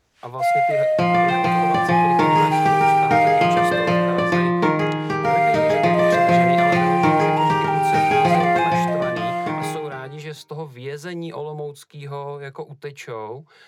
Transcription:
0.39 0.72 F5 medium
0.71 1.01 D#5 medium
0.99 1.43 F3 medium
0.99 1.32 F5 medium
1.14 1.74 D5 medium
1.28 2.47 C5 medium
1.28 1.90 G5 medium
1.44 1.87 F3 medium
1.74 2.25 D5 medium
1.89 2.25 F3 medium
1.89 2.22 G#5 medium
2.19 3.46 D#3 medium
2.19 2.80 A#4 medium
2.19 2.50 A#5 medium
2.35 3.26 G#4 medium
2.51 3.13 G5 medium
2.66 3.33 G4 medium
2.81 3.10 A#4 medium
3.11 3.63 D#4 medium
3.11 4.38 A#4 medium
3.11 3.71 F5 medium
3.27 4.63 G#4 medium
3.41 3.86 F3 medium
3.57 4.18 D5 medium
3.71 4.90 C5 medium
3.71 4.28 D5 medium
3.87 4.31 F3 medium
4.18 4.68 D5 medium
4.32 4.67 F3 medium
4.62 5.88 D#3 medium
4.62 5.24 A#4 medium
4.79 5.69 G#4 medium
5.10 5.76 G4 medium
5.24 5.54 A#4 medium
5.24 5.57 F5 medium
5.54 6.05 D#4 medium
5.54 6.81 A#4 medium
5.54 5.76 D#5 medium
5.70 7.06 G#4 medium
5.74 5.96 F5 medium
5.83 6.27 F3 medium
5.94 6.16 D#5 medium
5.99 6.58 D5 medium
6.12 7.31 C5 medium
6.12 6.78 F5 medium
6.29 6.71 F3 medium
6.58 7.09 D5 medium
6.72 7.09 F3 medium
6.76 7.39 G5 medium
7.03 8.30 D#3 medium
7.03 7.64 A#4 medium
7.19 8.11 G#4 medium
7.37 7.70 A#5 medium
7.50 8.17 G4 medium
7.64 7.94 A#4 medium
7.64 8.27 G5 medium
7.94 8.46 D#4 medium
7.94 9.21 A#4 medium
8.11 9.47 G#4 medium
8.25 8.70 F3 medium
8.30 8.36 F5 medium
8.35 8.45 G5 medium
8.40 9.02 D5 medium
8.40 8.60 F5 medium
8.56 9.75 C5 medium
8.56 8.90 G#5 medium
8.71 9.15 F3 medium
8.88 9.17 D#5 medium
9.02 9.52 D5 medium
9.16 9.51 F3 medium
9.16 9.49 F5 medium
9.46 10.63 D#3 medium
9.46 10.06 A#4 medium
9.46 10.38 G5 medium
9.62 10.52 G#4 medium
9.92 10.59 G4 medium
10.06 10.36 A#4 soft
10.36 10.63 D#4 medium
10.36 10.63 A#4 medium
10.53 10.63 G#4 medium

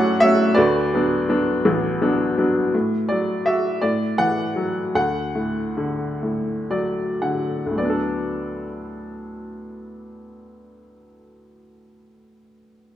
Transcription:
0.00 0.54 A2 medium
0.00 0.20 F#3 soft
0.00 0.21 A3 soft
0.00 0.21 C#4 medium
0.00 0.53 F#4 medium
0.00 0.55 D5 medium
0.00 0.21 F#5 medium
0.20 0.50 F#3 soft
0.20 0.50 A3 soft
0.20 0.50 C#4 soft
0.20 0.57 E5 medium
0.55 2.70 D2 medium
0.55 1.96 F#4 medium
0.55 1.96 B4 medium
0.55 1.95 D5 medium
0.94 1.27 F#3 soft
0.94 1.28 B3 soft
0.94 1.28 D4 soft
1.29 1.86 F#3 soft
1.29 1.87 B3 soft
1.29 1.87 D4 soft
1.65 2.71 A1 medium
2.01 2.36 F#3 soft
2.01 2.37 B3 soft
2.01 2.37 D4 soft
2.38 2.67 F#3 soft
2.38 2.67 B3 soft
2.38 2.67 D4 soft
2.74 3.80 A2 soft
3.09 3.81 F#3 soft
3.09 3.47 D5 medium
3.46 3.82 F#4 soft
3.46 3.83 E5 medium
3.82 4.91 A2 soft
3.82 4.20 D5 medium
4.18 4.92 E3 soft
4.18 4.90 F#5 medium
4.56 4.94 F#3 soft
4.95 7.64 D2 soft
4.95 6.66 F#5 medium
5.35 6.21 A2 soft
5.77 7.20 D3 soft
6.22 7.69 A2 soft
6.70 7.74 F#3 soft
6.70 7.18 D5 soft
7.22 7.76 D3 soft
7.22 7.74 F#5 soft
7.66 11.48 D2 soft
7.71 11.53 A2 soft
7.76 11.58 F#3 soft
7.76 11.60 D5 soft
7.80 11.62 B3 soft
7.85 11.67 D4 soft
7.90 11.72 A4 soft

